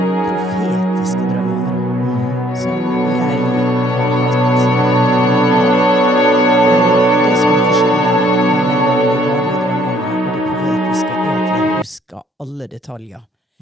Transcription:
Already playing: string section F#3 C#4 D#4 G#4 A#4, synth drone F#3
1.13 string section B2
1.59 string section B3
2.52 string section C#5
2.79 string section D4
2.83 string section A4
9.96 string section D#4
10.51 string section G#4
11.11 string section C5

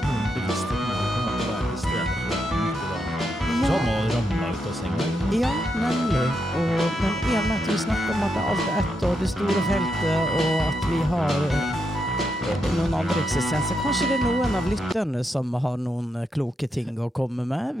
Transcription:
Already playing: tonewheel organ B3 D#4 F#4 B4
0.03 picked electric bass B1, harmonica A5, kick, open hi-hat
0.25 harmonica F#5, kick
0.37 picked electric bass F#2
0.48 harmonica D5, snare, open hi-hat
0.70 picked electric bass B2, harmonica D#5, kick
0.93 picked electric bass G#1, open hi-hat
1.27 picked electric bass B1
1.38 snare, open hi-hat
1.60 picked electric bass B1, kick
1.83 picked electric bass E2, tonewheel organ B3 E4 G#4 B4, harmonica B5, kick, open hi-hat
2.06 harmonica F#5, kick
2.17 picked electric bass B1
2.29 harmonica E5, snare, open hi-hat
2.51 picked electric bass E3, harmonica D5, kick
2.73 picked electric bass C#2, harmonica B4, open hi-hat
2.97 harmonica F#4
3.07 picked electric bass E2
3.18 harmonica F4, snare, open hi-hat
3.40 picked electric bass E2, harmonica E4, kick
3.63 picked electric bass E2, harmonica G#4, kick, open hi-hat
3.86 kick
3.96 picked electric bass B1
4.08 snare, open hi-hat
4.30 picked electric bass E3, kick
4.53 picked electric bass C#2, open hi-hat
4.86 picked electric bass E2
4.98 snare, open hi-hat
5.20 picked electric bass B1, kick
5.43 picked electric bass A1, tonewheel organ C#4 E4 A4 C#5, harmonica B5, kick, open hi-hat
5.66 harmonica F#5, kick
5.76 picked electric bass E2
5.88 harmonica E5, snare, open hi-hat
6.10 picked electric bass A2, harmonica E5, kick
6.32 picked electric bass F#1, harmonica B4, open hi-hat
6.54 harmonica F#4
6.67 picked electric bass A1
6.77 harmonica E4, snare, open hi-hat
7.00 picked electric bass A1, harmonica E4, kick
7.22 picked electric bass A1, harmonica E4, kick, open hi-hat
7.45 kick
7.56 picked electric bass E2
7.67 snare, open hi-hat
7.90 picked electric bass A2, harmonica F#5, kick
8.12 picked electric bass F#1, harmonica A5, open hi-hat
8.36 harmonica B5
8.46 picked electric bass A1
8.57 snare, open hi-hat
8.80 picked electric bass A1, kick
9.02 picked electric bass B1, tonewheel organ B3 D#4 F#4 B4, kick, open hi-hat
9.25 kick
9.36 picked electric bass F#2
9.48 harmonica B5, snare, open hi-hat
9.70 picked electric bass B2, kick
9.92 picked electric bass G#1, open hi-hat
10.16 harmonica B5
10.26 picked electric bass B1
10.37 snare, open hi-hat
10.60 picked electric bass B1, kick
10.82 picked electric bass B1, kick, open hi-hat
11.05 kick
11.16 picked electric bass F#2
11.28 snare, open hi-hat
11.50 picked electric bass B2, harmonica F#5, kick
11.73 picked electric bass G#1, harmonica A5, open hi-hat
11.96 harmonica B5
12.07 picked electric bass B1
12.18 snare, open hi-hat
12.41 picked electric bass B1, snare
12.52 floor tom
12.62 picked electric bass B1, tonewheel organ B3 D#4 F#4 B4, kick, open hi-hat, splash
12.86 kick
12.96 picked electric bass F#2
13.09 harmonica B5, snare, open hi-hat
13.31 picked electric bass B2, kick
13.53 picked electric bass G#1, open hi-hat
13.77 harmonica B5
13.86 picked electric bass B1
13.99 snare, open hi-hat
14.21 picked electric bass B1, kick
14.44 picked electric bass B1, kick, open hi-hat
14.67 kick
14.77 picked electric bass F#2
14.89 open hi-hat

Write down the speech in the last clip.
Noen bevissthet må jo på en måte være til stede for at man ikke da Ja. Så hadde man ramla ut av senga. ikke sant? Ja, nemlig. Og, men i og med at vi snakker om at alt er ett, og det store feltet, og at vi har eh, noen andre eksistenser, kanskje det er noen av lytterne som har noen eh, kloke ting å komme med.